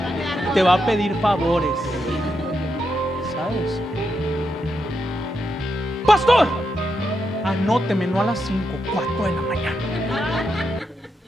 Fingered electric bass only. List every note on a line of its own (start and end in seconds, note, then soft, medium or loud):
0.00 0.30 F1 medium
0.42 0.60 F1 medium
0.67 1.00 A1 medium
1.13 1.31 A1 medium
1.38 1.71 C2 medium
1.83 2.01 C2 medium
2.08 2.41 D#2 medium
2.53 2.71 D#2 medium
2.78 3.29 F1 medium
3.49 3.81 A1 medium
3.93 4.11 A1 medium
4.17 4.51 D#2 medium
4.63 4.81 D#2 medium
4.88 5.21 A1 medium
5.34 5.52 A1 medium
5.59 5.92 C2 medium
6.04 6.22 C2 medium
6.28 6.61 E2 medium
6.74 6.92 E2 medium
6.98 7.31 G2 medium
7.44 7.61 G2 medium
7.67 8.01 A#2 medium
8.12 8.31 A#2 medium
8.36 8.88 C2 medium
9.08 9.41 E2 medium
9.53 9.71 E2 medium
9.78 10.11 A#1 medium
10.23 10.41 A#1 medium
10.47 10.79 E2 medium